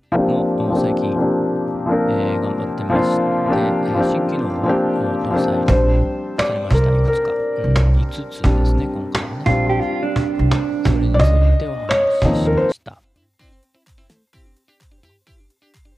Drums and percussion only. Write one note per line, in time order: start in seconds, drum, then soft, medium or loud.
5.68 cajon bass loud
5.90 cajon slap soft
6.01 cajon slap soft
6.39 cajon slap loud
6.58 cajon slap soft
6.71 cajon bass medium
6.94 cajon slap soft
7.06 cajon slap soft
7.28 cajon slap soft
7.40 cajon slap soft
7.76 cajon slap medium
7.97 cajon slap soft
8.09 cajon slap soft
8.44 cajon bass loud
8.66 cajon slap soft
8.77 cajon slap soft
9.15 cajon slap loud
9.33 cajon slap soft
9.46 cajon bass medium
9.69 cajon slap soft
9.82 cajon slap soft
10.03 cajon slap soft
10.16 cajon bass medium
10.51 cajon slap medium
10.73 cajon slap soft
10.85 cajon bass medium
11.20 cajon bass loud
11.41 cajon slap soft
11.53 cajon slap soft
11.91 cajon slap loud
12.09 cajon slap soft
12.22 cajon bass medium
12.46 cajon slap soft
12.57 cajon slap soft